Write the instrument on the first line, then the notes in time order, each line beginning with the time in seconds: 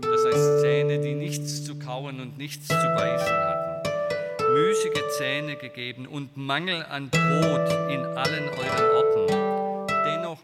guzheng
Already playing: B2 G4 B4
0.03 A4
0.32 D3 D5
2.70 E3 E5
2.98 D5
3.20 G5
3.26 E5
3.85 D5
4.10 B4
4.39 A4
4.95 D5
7.13 E3 E5
7.42 D5
7.70 D5
8.25 B4
8.53 B5 D6
8.60 G5 A5
8.66 D5 E5
8.72 B4
8.77 A4
9.28 G3 G4
9.88 E5